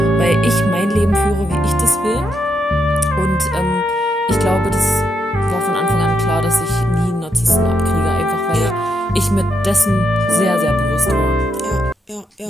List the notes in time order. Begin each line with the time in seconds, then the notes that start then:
Already playing: A1 E3 G3 A3 G4 C#5
0.00 C#4
0.31 A1
0.95 F1
1.11 C#2 G4
1.49 D2 F3 C4 D4 F4 A5
2.14 C2
2.31 D5
2.71 D2
3.12 C5
3.52 A#4
4.28 G1 G3 A#3 D4 F4 A4
4.70 G1 A4
5.33 G1 G4
5.89 A1
6.69 A#1
7.32 A#1
7.47 F1 F3 A3 C4 G#4 E5
7.52 G4
7.57 A4
8.53 A1
8.70 F4
9.09 G1 F4
9.51 D5
9.89 A1
10.27 F3 A3 C4 E4 A4
10.68 B1
11.06 C2 G3 C4 D4 E4 A4
11.12 C5
11.52 C5
11.71 C2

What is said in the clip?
weil ich mein Leben führe, wie ich das will. Und ähm, ich glaube, das war von Anfang an klar, dass ich nie einen Narzissten abkriege, einfach weil ja. ich mir dessen sehr, sehr bewusst war. Ja, ja, ja.